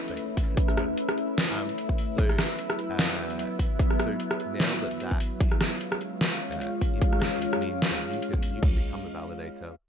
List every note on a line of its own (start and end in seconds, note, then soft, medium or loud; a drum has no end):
0.00 2.15 A3 medium
0.00 2.15 C#4 medium
0.00 5.37 E4 medium
0.00 5.36 B4 medium
0.00 5.37 E5 medium
0.08 closed hi-hat medium
0.17 closed hi-hat medium
0.37 kick medium
0.37 open hi-hat medium
0.57 kick loud
0.57 closed hi-hat medium
0.68 cross-stick medium
0.77 cross-stick medium
0.77 closed hi-hat soft
0.98 closed hi-hat medium
1.09 cross-stick medium
1.18 closed hi-hat soft
1.38 snare loud
1.38 closed hi-hat medium
1.69 closed hi-hat soft
1.78 closed hi-hat medium
1.89 kick medium
1.98 open hi-hat medium
2.18 5.37 F#3 medium
2.18 5.37 B3 medium
2.18 kick loud
2.18 closed hi-hat medium
2.29 cross-stick medium
2.39 cross-stick medium
2.39 snare medium
2.39 closed hi-hat medium
2.59 closed hi-hat medium
2.70 cross-stick medium
2.79 closed hi-hat soft
2.99 snare loud
2.99 closed hi-hat medium
3.30 closed hi-hat soft
3.39 closed hi-hat medium
3.59 kick medium
3.59 open hi-hat medium
3.79 kick loud
3.79 closed hi-hat medium
3.90 cross-stick medium
4.00 cross-stick medium
4.00 closed hi-hat medium
4.20 closed hi-hat medium
4.31 cross-stick medium
4.40 closed hi-hat medium
4.60 snare loud
4.60 closed hi-hat medium
4.91 closed hi-hat medium
5.00 closed hi-hat medium
5.11 kick medium
5.20 open hi-hat medium
5.40 8.59 G#3 medium
5.40 8.59 C#4 medium
5.40 8.59 F4 medium
5.40 8.59 C#5 medium
5.40 8.59 F5 medium
5.40 kick loud
5.40 closed hi-hat medium
5.52 cross-stick medium
5.61 cross-stick medium
5.61 snare medium
5.61 closed hi-hat medium
5.81 closed hi-hat medium
5.92 cross-stick medium
6.01 closed hi-hat medium
6.21 snare loud
6.21 closed hi-hat medium
6.52 closed hi-hat medium
6.61 closed hi-hat medium
6.81 kick medium
6.81 open hi-hat medium
7.02 kick loud
7.02 closed hi-hat medium
7.13 cross-stick soft
7.22 cross-stick medium
7.22 snare medium
7.22 closed hi-hat medium
7.42 closed hi-hat medium
7.53 cross-stick medium
7.62 closed hi-hat medium
7.82 snare loud
7.82 closed hi-hat medium
8.13 closed hi-hat medium
8.22 closed hi-hat medium
8.33 kick medium
8.43 open hi-hat loud
8.63 kick loud
8.63 floor tom loud
8.63 crash medium